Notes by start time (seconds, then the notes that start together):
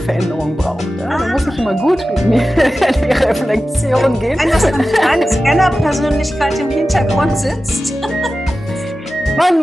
Already playing: A#2 G3 D4 F4
0.00 A#1, closed hi-hat
0.19 G3 D4 F4, cross-stick, closed hi-hat
0.39 kick, closed hi-hat
0.59 F2 F3, kick, closed hi-hat
0.78 G3 D4 F4, cross-stick, closed hi-hat
0.98 closed hi-hat
1.17 G3 D4 F4, kick, closed hi-hat
1.37 D#2 D#3, kick, cross-stick, closed hi-hat
1.57 D#2 F5, closed hi-hat
1.77 D#5, closed hi-hat
1.97 D5, kick, closed hi-hat
2.16 A#1 A#2 G3 D4 F4 C5, kick, cross-stick, closed hi-hat
2.36 closed hi-hat
2.56 D#2 C#4 F#4 A#4, closed hi-hat
2.76 C4 F4 A4 D5, kick, cross-stick, closed hi-hat
2.95 D2 D3, kick, closed hi-hat
3.15 D2, closed hi-hat
3.35 C4 F4 A4, cross-stick, closed hi-hat
3.55 kick, closed hi-hat
3.75 A1 A2, kick, closed hi-hat
3.95 B3 F#4 A#4, cross-stick, closed hi-hat
4.14 G#1, closed hi-hat
4.34 kick, closed hi-hat
4.53 G1 G3 A#3 F4 A4, kick, cross-stick, closed hi-hat
4.73 G1 A4, closed hi-hat
4.92 D5, closed hi-hat
5.12 F5, kick, closed hi-hat
5.32 A#1 D3 A#3 F4 A4 G5, kick, cross-stick, closed hi-hat
5.52 F5, closed hi-hat
5.71 C#2 B3 E4 G#4 D#5, closed hi-hat
5.91 A#3 D#4 G4 D5, kick, cross-stick, closed hi-hat
6.11 C2 C3 D#5, kick, closed hi-hat
6.30 C2 G4, closed hi-hat
6.50 A#3 D#4 G4 A#4, cross-stick, closed hi-hat
6.70 D5, kick, closed hi-hat
6.90 A1 G2 D#5, kick, closed hi-hat
7.09 F#3 A3 C4 G5, cross-stick, closed hi-hat
7.28 G#1, closed hi-hat
7.49 kick, closed hi-hat
7.68 C#2 C#3 F3 A#3 D#4, kick, cross-stick, crash
7.88 C#5, closed hi-hat
8.08 F3 A#3 D#4 D#5, closed hi-hat
8.27 F5, closed hi-hat
8.46 G#1 G#2 C#5, kick, cross-stick, closed hi-hat
8.67 F3 A#3 D#4, closed hi-hat
8.86 closed hi-hat
9.06 D#5, cross-stick, closed hi-hat
9.25 C#2 C#3 F3 A#3 D#4, kick, closed hi-hat